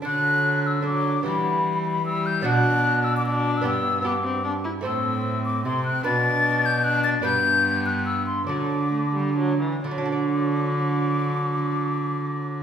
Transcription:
X:1
M:3/4
L:1/16
Q:1/4=150
K:Dmix
V:1 name="Flute"
f'6 e'2 d'4 | b6 b2 e'2 g'2 | f'6 e' d' d'3 e' | e'4 d'6 z2 |
e'6 d'2 c'2 f'2 | a'6 g'2 f'2 a'2 | g'6 f'2 e'2 c'2 | d'8- d'2 z2 |
d'12- | d'12 |]
V:2 name="Lute"
[DA]8 [DA]4 | [B,G]12 | [B,DF]12 | [B,DG]4 [B,DG]8 |
[A,Cc]12 | [DB]12 | [DB]12 | [DA]12 |
[D,F,DAd]12- | [D,F,DAd]12 |]
V:3 name="Lute" clef=bass
D,12 | E,12 | B,,12 | G,,8- G,,2 z2 |
A,,8 C,4 | B,,12 | G,,12 | D,8- D,2 z2 |
z12 | z12 |]
V:4 name="Viola"
F,8 F,4 | G,8 G,4 | D8 D4 | B,4 B,2 C2 D2 E2 |
C8 C4 | D8 D4 | B,12 | F,4 A,2 G,2 F,2 E,2 |
F,12- | F,12 |]
V:5 name="Cello" clef=bass
D,12 | E,12 | B,,12 | G,,8- G,,2 z2 |
A,,8 C,4 | B,,12 | G,,12 | D,8- D,2 z2 |
D,12- | D,12 |]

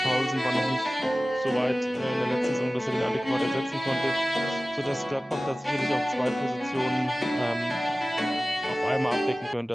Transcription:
X:1
M:4/4
L:1/8
Q:"Swing" 1/4=126
K:Bm
V:1 name="Violin"
F E2 D =C2 B,2 | A, B,2 A,2 C2 E- | E4- E z2 D- | D B,2 C D D E2 |
D E F2 A2 G ^G |]
V:2 name="Steel-string acoustic guitar"
[D,A,=CFA] z [D,A,CFA] z [D,A,CFA] z [D,A,CFA] z | [E,G,CEA] z [E,G,CEA] z [E,G,CEA] z [E,G,CEA] z | [C,E,^A,CF] z [C,E,A,CF] z [C,E,A,CF] z [C,E,A,CF] z | [B,,F,A,DF] z [B,,F,A,DF] z [B,,F,A,DF] z [B,,F,A,DF] z |
[B,,F,A,DF] z [B,,F,A,DF] z [B,,F,A,DF] z [B,,F,A,DF] z |]
V:3 name="Upright bass" clef=bass
D,,4 A,,,4 | A,,,4 E,,,4 | F,,,4 C,,4 | B,,,4 F,,,4 |
B,,,4 F,,,4 |]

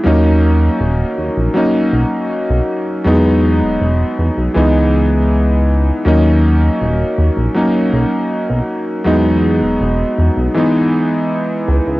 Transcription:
X:1
M:4/4
L:1/16
Q:1/4=80
K:C#dor
V:1 name="Electric grand piano"
[F,A,CD]8 [F,A,CD]8 | [F,G,B,D]8 [E,G,B,D]8 | [F,A,CD]8 [F,A,CD]8 | [F,G,B,D]8 [E,G,B,D]8 |]
V:2 name="Analog synth bass" clef=bass
D,,3 z D,,, z D,, A,,, z2 B,,, z2 B,,, z2 | E,,3 E,,, E,,, z E,, B,,, C,,6- C,, z | D,,3 z D,,, z D,, A,,, z2 B,,, z2 B,,, z2 | E,,3 E,,, E,,, z E,, B,,, z6 C,, C,, |]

